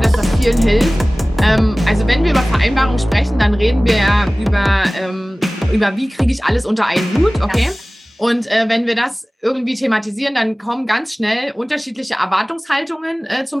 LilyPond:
<<
  \new Staff \with { instrumentName = "Detuned saw bass" } { \clef bass \time 4/4 \key c \lydian \tempo 4 = 156 e,,1 | a,,1 | b,,1 | r1 |
r1 | r1 | r1 | }
  \new DrumStaff \with { instrumentName = "Drums" } \drummode { \time 4/4 <cymc hh bd>16 ss16 <hh sn>16 bd16 hh16 hh32 hh32 hh8 <hh sn>8 <hh bd ss>8 <hh bd>8 <hho bd ss tommh>16 toml16 | bd8 sn8 r4 <hc sn>8 bd8 r4 | bd8. bd16 r4 <hc sn>8 bd8 bd8 bd8 | bd8 sn8 r4 <hc sn>8 bd8 r4 |
bd8. bd16 r4 <hc sn>8 bd8 bd8 <cymc bd>8 | r4 r4 r4 r4 | r4 r4 r4 r4 | }
>>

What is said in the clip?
dass das vielen hilft. Ähm, also wenn wir über Vereinbarung sprechen, dann reden wir ja über, ähm, über wie kriege ich alles unter einen Hut, okay? Und äh, wenn wir das irgendwie thematisieren, dann kommen ganz schnell unterschiedliche Erwartungshaltungen äh, zum